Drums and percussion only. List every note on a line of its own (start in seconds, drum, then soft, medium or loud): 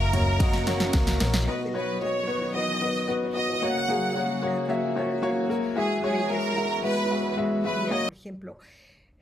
0.13 floor tom medium
0.13 ride medium
0.40 kick loud
0.40 snare medium
0.40 ride medium
0.53 snare medium
0.67 snare medium
0.67 ride soft
0.80 snare medium
0.93 kick loud
0.93 snare medium
0.93 ride medium
1.07 snare medium
1.07 ride soft
1.20 snare medium
1.20 ride medium
1.34 snare medium